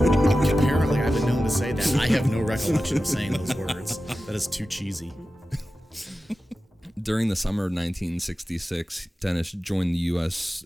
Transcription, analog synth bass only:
0.10 0.20 G1 medium
0.26 0.32 G2 loud
0.42 0.57 G1 medium
0.58 0.68 G1 medium
0.74 0.85 F2 medium
0.91 1.01 D3 medium
1.07 1.13 D2 medium
1.23 1.33 B2 medium
1.39 1.49 G1 medium
1.55 1.61 G2 medium
1.71 1.81 G1 medium
1.87 1.97 G1 medium
2.03 2.18 F1 medium
2.19 2.30 C3 medium
2.35 2.46 F1 medium
2.51 2.62 C2 loud
2.68 2.78 F1 medium
2.84 2.90 F2 medium
3.00 3.15 F1 medium
3.16 3.26 F1 medium
3.32 3.43 E2 medium
3.48 3.59 C3 medium
3.64 3.71 C2 medium
3.81 3.91 A2 medium
3.97 4.07 F1 medium
4.13 4.19 F2 medium
4.29 4.40 F1 medium
4.45 4.56 F1 medium
4.61 4.77 F1 medium
4.78 4.88 C3 medium
4.94 5.04 F1 medium
5.10 5.20 C2 medium
5.26 5.36 F1 medium
5.42 5.48 F2 medium
5.58 5.73 F1 medium
5.74 5.85 F1 medium
5.90 6.01 E2 medium
6.07 6.17 C3 medium
6.23 6.33 A1 medium
6.39 6.54 C2 medium
6.55 6.65 A2 medium
6.71 6.81 A1 medium
6.87 7.03 B1 medium
7.03 7.19 F1 medium

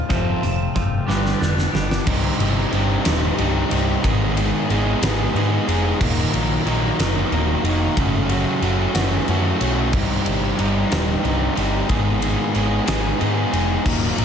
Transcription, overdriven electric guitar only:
0.09 0.41 F2 loud
0.09 0.41 C3 medium
0.09 0.41 F3 loud
0.42 0.72 F2 medium
0.42 0.72 C3 medium
0.75 1.05 F2 medium
0.75 1.05 C3 medium
1.08 1.39 G2 medium
1.08 1.39 D3 loud
1.08 1.40 G3 loud
1.41 1.71 G2 medium
1.41 1.71 D3 medium
1.73 2.03 G2 medium
1.73 2.04 D3 medium
2.06 2.72 C2 loud
2.06 2.71 G2 loud
2.06 2.40 C3 loud
2.06 2.39 G3 loud
2.06 2.38 D#4 loud
2.39 2.72 C3 medium
2.39 2.72 G3 medium
2.39 2.74 D#4 medium
2.72 3.36 G2 medium
2.72 3.05 C3 medium
2.72 3.05 G3 loud
2.72 3.04 D#4 medium
3.04 3.36 C3 medium
3.04 3.38 G3 medium
3.04 3.39 D#4 medium
3.37 4.01 G2 medium
3.37 3.71 C3 medium
3.37 3.70 G3 medium
3.37 3.69 D#4 medium
3.70 4.02 C3 medium
3.70 4.02 G3 medium
3.70 4.05 D#4 medium
4.03 4.69 G#2 loud
4.03 4.69 D#3 loud
4.03 4.37 G#3 loud
4.03 4.36 B3 loud
4.03 4.37 D#4 loud
4.03 4.35 G#4 loud
4.36 4.68 G#3 medium
4.36 4.68 B3 medium
4.36 4.70 D#4 medium
4.36 4.70 G#4 medium
4.69 5.03 G#3 medium
4.69 5.02 B3 medium
4.69 5.02 D#4 medium
4.69 5.01 G#4 medium
5.02 5.33 G#3 medium
5.02 5.34 B3 medium
5.02 5.35 D#4 medium
5.02 5.35 G#4 medium
5.35 5.68 G#3 medium
5.35 5.67 B3 medium
5.35 5.67 D#4 medium
5.35 5.66 G#4 medium
5.67 5.99 G#3 medium
5.67 5.99 B3 medium
5.67 5.99 D#4 medium
5.67 5.98 G#4 medium
6.00 6.66 D#2 loud
6.00 6.66 A#2 loud
6.00 6.34 D#3 loud
6.00 6.34 F#3 loud
6.00 6.33 A#3 loud
6.00 6.32 D#4 loud
6.33 6.64 D#3 medium
6.33 6.66 F#3 medium
6.33 6.66 A#3 medium
6.33 6.67 D#4 medium
6.66 7.00 D#3 medium
6.66 6.99 F#3 medium
6.66 6.99 A#3 medium
6.66 6.98 D#4 medium
6.99 7.30 D#3 medium
6.99 7.31 F#3 medium
6.99 7.31 A#3 medium
6.99 7.32 D#4 medium
7.31 7.64 D#3 medium
7.31 7.64 F#3 medium
7.31 7.64 A#3 medium
7.31 7.63 D#4 medium
7.64 7.96 D#3 medium
7.64 7.95 F#3 medium
7.64 7.95 A#3 medium
7.64 7.95 D#4 medium
7.96 8.62 F#2 loud
7.96 8.62 C#3 loud
7.96 8.30 F#3 medium
7.96 8.30 A3 loud
7.96 8.29 C#4 loud
7.96 8.28 F#4 loud
8.29 8.61 F#3 medium
8.29 8.62 A3 medium
8.29 8.62 C#4 medium
8.29 8.63 F#4 medium
8.62 8.96 F#3 medium
8.62 8.95 A3 medium
8.62 8.94 C#4 medium
8.62 8.93 F#4 medium
8.94 9.26 F#3 medium
8.94 9.27 A3 medium
8.94 9.28 C#4 medium
8.94 9.28 F#4 medium
9.27 9.61 F#3 medium
9.27 9.60 A3 medium
9.27 9.60 C#4 medium
9.27 9.59 F#4 medium
9.60 9.92 F#3 medium
9.60 9.92 A3 medium
9.60 9.91 C#4 medium
9.60 9.91 F#4 medium
9.92 10.58 C2 loud
9.92 10.56 G2 loud
9.92 10.26 C3 loud
9.92 10.25 G3 medium
9.92 10.24 D#4 loud
10.25 10.57 C3 medium
10.25 10.58 G3 medium
10.25 10.59 D#4 medium
10.58 11.21 G2 medium
10.58 10.91 C3 medium
10.58 10.90 G3 medium
10.58 10.90 D#4 loud
10.90 11.22 C3 medium
10.90 11.23 G3 medium
10.90 11.24 D#4 medium
11.22 11.87 G2 medium
11.22 11.56 C3 medium
11.22 11.55 G3 medium
11.22 11.55 D#4 medium
11.55 11.88 C3 medium
11.55 11.87 G3 medium
11.55 11.89 D#4 medium
11.88 12.54 G#2 loud
11.88 12.54 D#3 loud
11.88 12.22 G#3 loud
11.88 12.21 B3 loud
11.88 12.21 D#4 loud
11.88 12.19 G#4 loud
12.21 12.52 G#3 medium
12.21 12.53 B3 medium
12.21 12.55 D#4 medium
12.21 12.54 G#4 medium
12.54 12.87 G#3 medium
12.54 12.87 B3 loud
12.54 12.86 D#4 medium
12.54 12.85 G#4 medium
12.86 13.18 G#3 medium
12.86 13.19 B3 medium
12.86 13.20 D#4 medium
12.86 13.20 G#4 medium
13.20 13.53 G#3 medium
13.20 13.53 B3 medium
13.20 13.52 D#4 medium
13.20 13.51 G#4 medium
13.52 13.85 G#3 medium
13.52 13.84 B3 medium
13.52 13.84 D#4 medium
13.52 13.84 G#4 medium
13.85 14.24 D#2 loud
13.85 14.24 A#2 loud
13.85 14.18 D#3 loud
13.85 14.18 F#3 loud
13.85 14.17 A#3 loud
13.85 14.17 D#4 loud
14.18 14.24 D#3 medium
14.18 14.24 F#3 medium
14.18 14.24 A#3 medium
14.18 14.24 D#4 medium

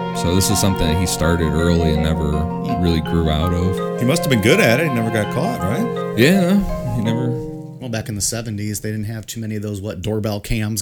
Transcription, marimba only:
0.14 0.38 F5 medium
0.49 0.74 F#5 loud
0.86 1.10 A#4 loud
1.23 1.47 A#5 medium
1.59 1.83 C5 loud
1.95 2.20 C#5 loud
2.33 2.56 F5 medium
2.69 2.92 F5 loud
3.06 3.29 G#4 loud
3.42 3.65 G#5 medium
3.77 4.01 C5 loud
4.15 4.38 C#5 medium
4.51 4.74 D#5 medium
4.87 5.11 F5 medium
5.24 5.47 G#4 medium
5.60 5.83 G#5 medium
5.96 6.20 C5 loud
6.32 6.56 C#5 medium
6.69 6.93 D#5 medium
7.05 7.22 C#5 medium

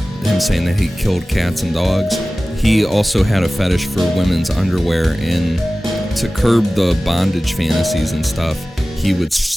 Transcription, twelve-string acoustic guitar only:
0.00 0.20 E4 medium
0.25 0.46 D#4 medium
0.52 0.94 C#4 medium
1.05 1.26 B3 medium
1.32 1.53 F#4 medium
1.58 1.80 C#4 medium
1.85 2.27 D#4 medium
2.38 2.59 C#4 medium
2.65 2.86 B3 medium
2.91 3.34 C#4 medium
3.44 3.66 B3 medium
3.71 3.93 E4 medium
3.97 4.19 D#4 medium
4.24 4.67 C#4 medium
4.77 4.99 B3 medium
5.04 5.26 G#4 medium
5.31 5.52 C#4 medium
5.58 6.00 D#4 medium
6.11 6.32 C#4 medium
6.38 6.59 B3 medium
6.64 7.07 C#4 medium
7.18 7.39 B3 medium
7.44 7.65 E4 medium
7.71 7.92 D#4 medium
7.98 8.40 C#4 medium
8.51 8.72 B3 medium
8.78 8.99 F#4 medium
9.04 9.26 C#4 medium

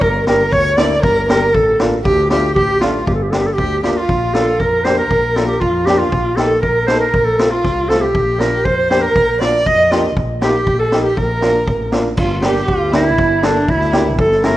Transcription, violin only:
0.02 0.27 A#4 medium
0.28 0.53 A#4 medium
0.52 0.77 C#5 loud
0.78 1.01 D5 medium
1.03 1.27 A#4 medium
1.28 1.56 A#4 medium
1.55 1.80 A4 medium
2.04 2.28 G4 medium
2.30 2.54 G4 medium
2.57 2.83 G4 medium
2.82 3.07 F4 medium
3.56 3.81 G4 medium
3.83 3.95 G4 medium
3.96 4.61 F4 medium
4.60 4.86 A#4 medium
4.84 4.97 C5 medium
4.97 5.62 A#4 medium
5.61 5.89 F4 medium
5.87 6.01 G4 medium
5.99 6.37 F4 medium
6.38 6.61 A4 medium
6.63 6.90 A#4 medium
6.88 7.02 C5 medium
7.00 7.51 A#4 medium
7.52 7.92 F4 medium
7.90 8.04 A4 medium
8.03 8.67 G4 medium
8.66 9.04 C5 medium
9.03 9.41 A#4 medium
9.41 9.68 D5 medium
9.66 10.04 D#5 medium
10.41 10.51 G4 medium
10.49 10.57 F4 medium
10.56 10.81 G4 medium
10.79 11.05 A4 medium
11.05 11.19 G4 medium
11.17 11.93 A#4 medium
12.18 12.41 F4 medium
12.43 12.69 G4 medium
12.67 12.94 F4 medium
12.92 13.44 E4 medium
13.42 13.69 D4 medium
13.68 14.05 E4 medium
14.18 14.41 A4 medium
14.43 14.57 A#4 medium

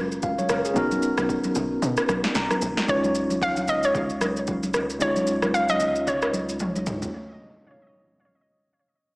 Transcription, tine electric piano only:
0.00 0.19 G#3 medium
0.00 0.19 C#4 medium
0.00 0.20 F4 medium
0.00 0.20 F#4 medium
0.00 0.21 A#4 medium
0.23 0.38 F5 medium
0.38 0.49 C#5 medium
0.50 0.64 A#4 medium
0.65 0.90 G#4 medium
0.74 2.83 B3 medium
0.74 2.84 C#4 medium
0.74 2.84 D#4 medium
0.74 2.85 F#4 medium
0.78 2.85 A#4 medium
2.35 2.85 A#5 medium
2.86 4.96 G#3 medium
2.86 4.96 C#4 medium
2.86 4.97 D#4 medium
2.86 4.97 F4 medium
2.91 2.97 B4 medium
2.97 5.01 C#5 medium
4.99 7.08 G#3 medium
4.99 7.09 C#4 medium
4.99 7.09 D#4 medium
4.99 7.10 F4 medium
5.03 7.10 C#5 medium

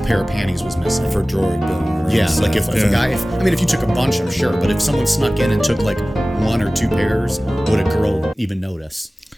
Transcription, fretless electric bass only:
0.09 0.27 F1 medium
0.28 0.72 F1 medium
0.76 1.02 F1 medium
1.05 1.31 C2 medium
1.33 1.61 D2 medium
1.61 1.79 D#2 medium
1.80 2.24 D#2 medium
2.28 2.54 D#2 medium
2.56 2.82 A#1 medium
2.84 3.13 C2 medium
3.13 3.30 A#1 medium
3.31 3.75 A#1 medium
3.79 4.05 A#1 medium
4.07 4.33 F2 medium
4.36 4.65 F2 medium
4.64 4.82 G#1 medium
4.83 5.27 G#1 medium
5.30 5.57 G#1 medium
5.59 5.76 D#2 medium
5.78 5.95 G1 medium
5.97 6.15 F1 medium
6.15 6.33 F1 medium
6.34 6.78 F1 medium
6.81 7.08 F1 medium
7.10 7.36 C2 medium
7.39 7.67 C2 medium
7.67 7.84 D#2 loud
7.86 8.29 D#2 medium

